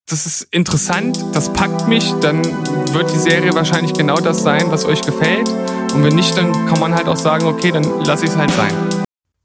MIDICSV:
0, 0, Header, 1, 3, 480
1, 0, Start_track
1, 0, Key_signature, 1, "minor"
1, 0, Tempo, 431655
1, 791, Time_signature, 4, 2, 24, 8
1, 10059, End_track
2, 0, Start_track
2, 0, Title_t, "Analog synth pad"
2, 0, Program_c, 0, 89
2, 792, Note_on_c, 0, 52, 80
2, 792, Note_on_c, 0, 55, 72
2, 792, Note_on_c, 0, 59, 72
2, 792, Note_on_c, 0, 67, 74
2, 792, Note_on_c, 0, 71, 87
2, 2692, Note_off_c, 0, 52, 0
2, 2692, Note_off_c, 0, 55, 0
2, 2692, Note_off_c, 0, 67, 0
2, 2710, Note_on_c, 0, 51, 80
2, 2711, Note_on_c, 0, 54, 76
2, 2711, Note_on_c, 0, 66, 73
2, 4593, Note_off_c, 0, 59, 0
2, 4593, Note_off_c, 0, 71, 0
2, 4611, Note_off_c, 0, 51, 0
2, 4612, Note_off_c, 0, 66, 0
2, 4630, Note_on_c, 0, 69, 75
2, 4630, Note_on_c, 0, 72, 87
2, 4631, Note_on_c, 0, 57, 73
2, 4631, Note_on_c, 0, 60, 74
2, 6512, Note_off_c, 0, 54, 0
2, 6550, Note_on_c, 0, 52, 78
2, 8432, Note_off_c, 0, 57, 0
2, 8432, Note_off_c, 0, 69, 0
2, 8432, Note_off_c, 0, 72, 0
2, 8433, Note_off_c, 0, 60, 0
2, 8470, Note_on_c, 0, 55, 72
2, 8470, Note_on_c, 0, 59, 72
2, 8471, Note_on_c, 0, 67, 75
2, 8471, Note_on_c, 0, 71, 92
2, 10059, Note_off_c, 0, 52, 0
2, 10059, Note_off_c, 0, 55, 0
2, 10059, Note_off_c, 0, 59, 0
2, 10059, Note_off_c, 0, 67, 0
2, 10059, Note_off_c, 0, 71, 0
2, 10059, End_track
3, 0, Start_track
3, 0, Title_t, "Drums"
3, 791, Note_on_c, 9, 42, 74
3, 902, Note_off_c, 9, 42, 0
3, 1032, Note_on_c, 9, 42, 50
3, 1143, Note_off_c, 9, 42, 0
3, 1271, Note_on_c, 9, 42, 73
3, 1383, Note_off_c, 9, 42, 0
3, 1512, Note_on_c, 9, 42, 50
3, 1623, Note_off_c, 9, 42, 0
3, 1751, Note_on_c, 9, 42, 76
3, 1862, Note_off_c, 9, 42, 0
3, 1991, Note_on_c, 9, 42, 48
3, 2103, Note_off_c, 9, 42, 0
3, 2231, Note_on_c, 9, 42, 76
3, 2343, Note_off_c, 9, 42, 0
3, 2471, Note_on_c, 9, 42, 49
3, 2582, Note_off_c, 9, 42, 0
3, 2711, Note_on_c, 9, 42, 70
3, 2822, Note_off_c, 9, 42, 0
3, 2951, Note_on_c, 9, 42, 49
3, 3063, Note_off_c, 9, 42, 0
3, 3191, Note_on_c, 9, 42, 73
3, 3303, Note_off_c, 9, 42, 0
3, 3431, Note_on_c, 9, 42, 48
3, 3542, Note_off_c, 9, 42, 0
3, 3672, Note_on_c, 9, 42, 72
3, 3783, Note_off_c, 9, 42, 0
3, 3911, Note_on_c, 9, 42, 48
3, 4023, Note_off_c, 9, 42, 0
3, 4151, Note_on_c, 9, 42, 71
3, 4262, Note_off_c, 9, 42, 0
3, 4392, Note_on_c, 9, 42, 50
3, 4503, Note_off_c, 9, 42, 0
3, 4630, Note_on_c, 9, 42, 69
3, 4742, Note_off_c, 9, 42, 0
3, 4871, Note_on_c, 9, 42, 48
3, 4982, Note_off_c, 9, 42, 0
3, 5111, Note_on_c, 9, 42, 68
3, 5222, Note_off_c, 9, 42, 0
3, 5351, Note_on_c, 9, 42, 48
3, 5462, Note_off_c, 9, 42, 0
3, 5591, Note_on_c, 9, 42, 67
3, 5703, Note_off_c, 9, 42, 0
3, 5831, Note_on_c, 9, 42, 46
3, 5942, Note_off_c, 9, 42, 0
3, 6071, Note_on_c, 9, 42, 70
3, 6182, Note_off_c, 9, 42, 0
3, 6312, Note_on_c, 9, 42, 47
3, 6423, Note_off_c, 9, 42, 0
3, 6551, Note_on_c, 9, 42, 70
3, 6663, Note_off_c, 9, 42, 0
3, 6791, Note_on_c, 9, 42, 46
3, 6903, Note_off_c, 9, 42, 0
3, 7031, Note_on_c, 9, 42, 69
3, 7142, Note_off_c, 9, 42, 0
3, 7271, Note_on_c, 9, 42, 45
3, 7383, Note_off_c, 9, 42, 0
3, 7511, Note_on_c, 9, 42, 66
3, 7623, Note_off_c, 9, 42, 0
3, 7752, Note_on_c, 9, 42, 44
3, 7863, Note_off_c, 9, 42, 0
3, 7991, Note_on_c, 9, 42, 67
3, 8103, Note_off_c, 9, 42, 0
3, 8231, Note_on_c, 9, 42, 44
3, 8342, Note_off_c, 9, 42, 0
3, 8471, Note_on_c, 9, 42, 67
3, 8582, Note_off_c, 9, 42, 0
3, 8711, Note_on_c, 9, 42, 45
3, 8823, Note_off_c, 9, 42, 0
3, 8951, Note_on_c, 9, 42, 68
3, 9062, Note_off_c, 9, 42, 0
3, 9191, Note_on_c, 9, 42, 47
3, 9302, Note_off_c, 9, 42, 0
3, 9431, Note_on_c, 9, 38, 109
3, 9431, Note_on_c, 9, 42, 70
3, 9543, Note_off_c, 9, 38, 0
3, 9543, Note_off_c, 9, 42, 0
3, 9671, Note_on_c, 9, 42, 45
3, 9782, Note_off_c, 9, 42, 0
3, 9910, Note_on_c, 9, 42, 69
3, 10021, Note_off_c, 9, 42, 0
3, 10059, End_track
0, 0, End_of_file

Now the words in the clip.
das ist interessant, das packt mich, dann wird die Serie wahrscheinlich genau das sein, was euch gefällt. Und wenn nicht, dann kann man halt auch sagen, okay, dann lasse ich es halt sein.